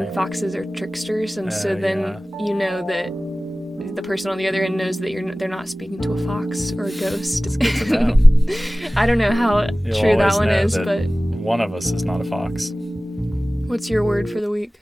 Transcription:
Already playing: tine electric piano F3 A#3 C4 D#4 G4 C5 F5
0.00 tine electric piano A#4 D#5
0.12 tine electric piano F3 A#3 C4 D4 A4
2.33 tine electric piano D5 A5
2.69 tine electric piano C5 F5
2.92 tine electric piano A4 D5
3.05 tine electric piano E3 A#3 C4 D4 G4
3.78 tine electric piano F#3 A#3 C#4 E4 G#4
4.50 tine electric piano F3 A#3 C4 D#4
4.55 tine electric piano G4
5.98 fingered electric bass A#1, tine electric piano F3 A#3 C4 D4 A4
6.59 fingered electric bass A1
7.10 muted fingered electric bass stroke
7.33 fingered electric bass A#1
7.46 fingered electric bass C2
8.06 fingered electric bass A#1
8.93 fingered electric bass C2
9.28 tine electric piano F#3 A#3 C#4 E4 G#4
9.52 fingered electric bass A#1
9.66 fingered electric bass F#1
10.00 tine electric piano F3 A#3 C4 D#4 G4
10.39 fingered electric bass F1
10.73 tine electric piano F3 A#3 C4 D#4 G4
10.98 fingered electric bass F1
11.84 fingered electric bass A#1, tine electric piano F3 A#3 C4 D4 A4
12.44 fingered electric bass A1
12.95 muted fingered electric bass stroke
13.18 fingered electric bass A#1
13.31 fingered electric bass C2
13.91 fingered electric bass A#1
14.04 tine electric piano F4 A#4

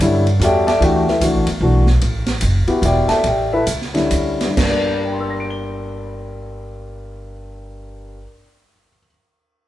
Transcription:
0.00 upright bass G2, grand piano D3 G3 C#4 E4, hi-hat pedal, ride
0.27 ride
0.40 upright bass E2, grand piano G3 C#4 F#4 A4, hi-hat pedal, ride
0.44 grand piano G4 D5 E5 G5
0.67 grand piano A4 D5 E5 A5, snare, ride
0.80 upright bass D2, grand piano E3 A3 D4 F#4 G4 D5 E5 G5, ride
1.08 grand piano E4 A4 B4 E5, snare
1.21 upright bass C#2, grand piano E3 A3 D4 F#4, hi-hat pedal, ride
1.35 upright bass A1
1.47 upright bass G1, ride
1.61 upright bass B1, grand piano E3 A3 D4 F#4
1.87 snare
2.02 upright bass A1, ride
2.27 snare, ride
2.41 upright bass F#1, hi-hat pedal, ride
2.67 grand piano B3 E4 F#4 G4, muted upright bass stroke, ride
2.82 upright bass E1, grand piano G4 D5 E5 G5, hi-hat pedal, ride
3.08 grand piano A4 D5 E5 A5, muted upright bass stroke, snare, ride
3.24 upright bass A1, grand piano G4 D5 E5 G5, ride
3.53 grand piano E4 A4 B4 E5
3.67 upright bass C#2, hi-hat pedal, ride
3.82 snare
3.94 grand piano D3 G3 C#4 E4, snare, ride
4.11 upright bass D2, hi-hat pedal, ride
4.41 snare, ride
4.45 grand piano G2
4.51 grand piano G3
4.57 upright bass G1, grand piano A#3, kick, snare, crash
4.64 grand piano D4
4.70 grand piano D5
5.05 grand piano G5
5.12 grand piano C6
5.20 grand piano E6
5.30 grand piano A#6
5.40 grand piano D7
5.50 grand piano G7

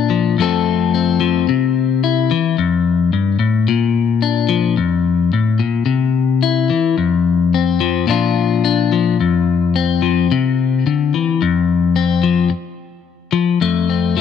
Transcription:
Already playing: clean electric guitar A#2 D4
0.10 clean electric guitar F3
0.38 clean electric guitar F2 F3 A3 C4 A4
0.94 clean electric guitar C4
1.20 clean electric guitar F3
1.49 clean electric guitar C3
2.04 clean electric guitar E4
2.31 clean electric guitar E3
2.58 clean electric guitar F2
3.13 clean electric guitar G2
3.39 clean electric guitar A2
3.68 clean electric guitar A#2
4.22 clean electric guitar D4
4.49 clean electric guitar F3
4.77 clean electric guitar F2
5.33 clean electric guitar A2
5.60 clean electric guitar A#2
5.86 clean electric guitar C3
6.43 clean electric guitar E4
6.70 clean electric guitar E3
6.98 clean electric guitar F2
7.54 clean electric guitar C4
7.80 clean electric guitar F3
8.07 clean electric guitar A#2 F3 D4 F4, muted clean electric guitar stroke
8.65 clean electric guitar D4
8.92 clean electric guitar F3
9.20 clean electric guitar F2
9.76 clean electric guitar C4
10.02 clean electric guitar F3
10.32 clean electric guitar C3
10.87 clean electric guitar D3
11.14 clean electric guitar E3
11.42 clean electric guitar F2
11.96 clean electric guitar C4
12.23 clean electric guitar F3
12.50 muted clean electric guitar stroke
13.33 clean electric guitar F3
13.61 clean electric guitar F2 A3
13.90 clean electric guitar C4
14.17 clean electric guitar F3

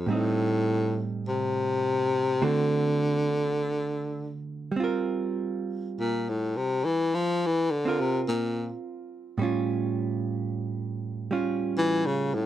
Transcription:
Already playing: baritone saxophone F2
0.06 baritone saxophone G#2, hollow-body jazz guitar A2 G3
0.10 hollow-body jazz guitar C4 D#4
0.14 baritone saxophone A2
1.28 baritone saxophone C3
2.42 hollow-body jazz guitar D3 A3 C4 F#4, baritone saxophone D3
4.72 hollow-body jazz guitar G3
4.76 hollow-body jazz guitar C4 F4
4.84 hollow-body jazz guitar A#4
6.00 baritone saxophone A#2
6.29 baritone saxophone A2
6.57 baritone saxophone C3
6.85 baritone saxophone E3
7.14 baritone saxophone F3
7.46 baritone saxophone E3
7.71 baritone saxophone D3
7.85 hollow-body jazz guitar C4 F4 A#4
8.01 baritone saxophone C3
8.28 baritone saxophone A#2
9.38 hollow-body jazz guitar A2 G3 C#4
9.43 hollow-body jazz guitar F4
11.31 hollow-body jazz guitar G3 C#4 F4
11.78 baritone saxophone E3
12.06 baritone saxophone C#3
12.34 baritone saxophone A2

